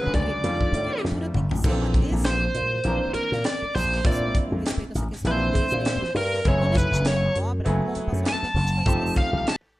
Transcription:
Already playing: B4
0.01 C#3 D3 F#3 G#3 B3
0.14 D2 D5, kick, closed hi-hat
0.44 F2 D#3 G3 A3 D4 F4, closed hi-hat
0.61 kick
0.74 A2, closed hi-hat
1.04 F2, snare
1.34 G1, mid tom
1.51 A1, floor tom
1.64 A#1 E3 A#3 C4 D4 A4, kick, crash
1.94 kick, closed hi-hat
2.11 A#1
2.24 C5, snare, closed hi-hat
2.55 A#2, closed hi-hat
2.84 A#1 E3 A#3 C4 D4 A#4, closed hi-hat
3.14 A#4, muted slap bass stroke, closed hi-hat
3.32 A#2, snare
3.44 D5, snare, closed hi-hat
3.62 muted slap bass stroke
3.75 A#1 C5, snare, open hi-hat
3.92 snare
4.04 A#2 A#3 C4 D4 E4 F4 D5, kick, closed hi-hat
4.35 kick, closed hi-hat
4.52 F2
4.66 snare, closed hi-hat
4.82 muted slap bass stroke
4.95 A1, closed hi-hat
5.13 snare
5.24 A#1 E3 A#3 C4 D4 E4 C5, closed hi-hat
5.55 kick, closed hi-hat
5.72 A#2
5.85 snare, closed hi-hat
6.02 muted slap bass stroke, snare
6.14 G2 A#4, open hi-hat
6.34 snare
6.45 F#1 F#3 A3 B3 E4 G#4 C#5, kick, closed hi-hat
6.75 B4, kick, closed hi-hat
6.91 F#1
7.05 C#5, snare, closed hi-hat
7.35 F#2, closed hi-hat
7.65 F#1 F#3 A3 B3 E4 G#4, closed hi-hat
7.95 muted slap bass stroke, closed hi-hat
8.12 F#2
8.25 A5, snare, closed hi-hat
8.43 muted slap bass stroke, snare
8.56 F#1, snare, open hi-hat
8.86 F1 F3 A3 C4 D#4 G4, kick, closed hi-hat
9.16 F5, kick, closed hi-hat
9.33 C2
9.47 A5, snare, closed hi-hat

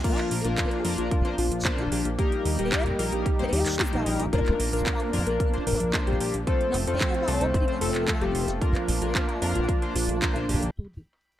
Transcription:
0.04 F3 A#3 D4 F4 A#4, kick, closed hi-hat, crash
0.18 clap, closed hi-hat
0.31 A#1, open hi-hat
0.44 A#1 A#3 D4 F4 A#4, closed hi-hat
0.58 kick, clap, closed hi-hat
0.71 closed hi-hat
0.85 F2 A#3 D4 F4 A#4, open hi-hat
0.98 A#1 F4, closed hi-hat
1.11 kick, closed hi-hat
1.25 A#3 D4 F4 C5, closed hi-hat
1.38 A#1 F4, open hi-hat
1.52 A#1, closed hi-hat
1.65 A#3 D4 F4 C5, kick, clap, closed hi-hat
1.78 A#1 D4, closed hi-hat
1.92 A#1 A#3 D4 F4 G4, open hi-hat
2.05 A#1, closed hi-hat
2.19 G3 A#3 D#4 G4 A#4, kick, closed hi-hat
2.32 closed hi-hat
2.45 D#2, open hi-hat
2.59 D#1 A#3 D#4 G4 A#4, closed hi-hat
2.72 kick, clap, closed hi-hat
2.86 closed hi-hat
2.99 A#1 A#3 D#4 G4 A#4, open hi-hat
3.12 A#1 G4, closed hi-hat
3.26 kick, closed hi-hat
3.39 A#3 D#4 G4 C5, closed hi-hat
3.53 D#2 G4, open hi-hat
3.66 D#2, clap, closed hi-hat
3.79 A#3 D#4 G4 C5, kick, clap, closed hi-hat
3.93 A#1 D#4, closed hi-hat
4.06 A#1 A#3 D#4 G4 A#4, open hi-hat
4.19 A#1, closed hi-hat
4.33 F3 A#3 D4 F4 A#4, kick, closed hi-hat
4.46 clap, closed hi-hat
4.60 A#1, open hi-hat
4.73 A#1 A#3 D4 F4 A#4, closed hi-hat
4.86 kick, clap, closed hi-hat
5.00 closed hi-hat
5.13 F2 A#3 D4 F4 A#4, open hi-hat
5.27 A#1 A#4, closed hi-hat
5.40 kick, closed hi-hat
5.54 A#3 D4 F4 C5, closed hi-hat
5.67 A#1 A#4, open hi-hat
5.80 A#1, closed hi-hat
5.94 A#3 D4 F4 C5, kick, clap, closed hi-hat
6.07 A#1 G4, closed hi-hat
6.20 A#1 A#3 D4 F4 G4, open hi-hat
6.34 A#1, closed hi-hat
6.47 A3 C4 F4 A4 C5, kick, closed hi-hat
6.61 closed hi-hat
6.74 F1, open hi-hat
6.87 F2 A3 C4 F4 A4 C5, closed hi-hat
7.01 kick, clap, closed hi-hat
7.14 closed hi-hat
7.28 C2 A3 C4 F4 A4, open hi-hat
7.41 C2 C5, closed hi-hat
7.54 kick, closed hi-hat
7.68 A3 C4 F4 C5, closed hi-hat
7.81 F1 A3 C4 F4 A4, open hi-hat
7.95 F1, clap, closed hi-hat
8.08 kick, clap, closed hi-hat
8.21 F1 A3 C4 F4 G4 A4, closed hi-hat
8.35 F1 A3 C4 F4 A4, open hi-hat
8.48 F1, closed hi-hat
8.61 A#3 D4 F4 A#4, kick, closed hi-hat
8.75 clap, closed hi-hat
8.88 A#1, open hi-hat
9.02 A#1 A#3 D4 F4 A#4, closed hi-hat
9.15 kick, clap, closed hi-hat
9.29 closed hi-hat
9.42 F2 A#3 D4 F4 A#4, open hi-hat
9.55 A#1 F4, closed hi-hat
9.69 kick, closed hi-hat
9.82 A#3 D4 F4 C5, closed hi-hat
9.95 A#1 F4, open hi-hat
10.09 A#1, closed hi-hat
10.22 A#3 D4 F4 C5, kick, clap, closed hi-hat
10.36 A#1 D4, closed hi-hat
10.49 A#1 A#3 D4 F4 G4, open hi-hat
10.62 A#1, closed hi-hat

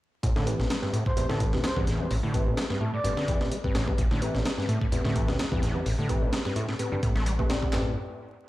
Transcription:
0.23 A1 A2, kick, closed hi-hat
0.35 A2 D3, snare
0.46 E3 C4 G4 B4, closed hi-hat
0.59 A1 A2, snare
0.70 A3, snare, closed hi-hat
0.82 G2 C4 G4 B4, snare
0.93 A2, closed hi-hat
1.06 A2 C5, kick
1.16 E2 A2 C4 G4 B4 C5, closed hi-hat
1.29 A2 D3, snare
1.40 E3, kick, closed hi-hat
1.53 D2 A2 C4 G4 B4, snare
1.63 A3 C5, snare, closed hi-hat
1.76 E2 G2 C4 G4 B4, kick
1.87 A2, snare, closed hi-hat
2.00 A3 C4 G4 B4
2.10 A1 A2, open hi-hat
2.23 A2 D3
2.34 E3 C4 G4 B4, kick, closed hi-hat
2.46 A1 A2
2.57 A3, snare, closed hi-hat
2.70 G2 C4 G4 B4, snare
2.81 A2
2.93 A2 D5
3.04 G1 A2 C4 G4 B4, closed hi-hat
3.17 D3, snare
3.28 E2 E3, kick, closed hi-hat
3.40 A2 C4 G4 B4, snare
3.51 A3, closed hi-hat
3.64 G2 C4 G4 B4, kick
3.75 A1 A2, snare, closed hi-hat
3.87 A3 C4 G4 B4, kick
3.98 A1 A2, kick, closed hi-hat
4.11 A2 D3, snare
4.22 E3 C4 G4 B4, closed hi-hat
4.34 A1 A2, snare
4.45 A3, snare, closed hi-hat
4.58 G2 C4 G4 B4, snare
4.68 A2, closed hi-hat
4.81 A2, kick
4.92 E2 A2 C4 G4 B4, closed hi-hat
5.04 A2 D3, snare
5.15 E3, kick, closed hi-hat
5.28 D2 A2 C4 G4 B4, snare
5.39 A3, snare, closed hi-hat
5.51 E2 G2 C4 G4 B4, kick
5.62 A2, snare, closed hi-hat
5.75 A3 C4 G4 B4
5.86 A1 A2, open hi-hat
5.98 A2 D3
6.09 E3 C4 G4 B4, kick, closed hi-hat
6.22 A1 A2
6.33 A3, snare, closed hi-hat
6.45 G2 C4 G4 B4, snare
6.56 A2, closed hi-hat
6.69 A2, snare
6.79 A2 C4 G4 B4, closed hi-hat
6.92 G2 D3
7.03 A2, kick, closed hi-hat
7.15 A1 A3, snare
7.26 G3, closed hi-hat
7.39 A3 C4 G4 B4, kick
7.49 A2 C4 G4 D5, snare, closed hi-hat
7.62 A2, kick
7.73 A1 A2 C4 G4 B4, snare, clap, floor tom

